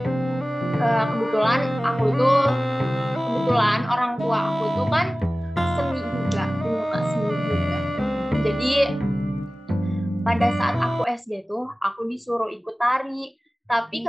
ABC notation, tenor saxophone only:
X:1
M:4/4
L:1/8
Q:"Swing 16ths" 1/4=87
K:Fdor
V:1 name="Tenor saxophone"
C D3 C B, D C- | C =E2 z E3 z | F D2 E2 D2 C | D2 z4 D =E |]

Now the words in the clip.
Uh, kebetulan aku tuh kebetulan orang tua aku tuh kan seni juga, penyuka seni juga. Jadi pada saat aku SD tuh aku disuruh ikut tari, tapi hmm.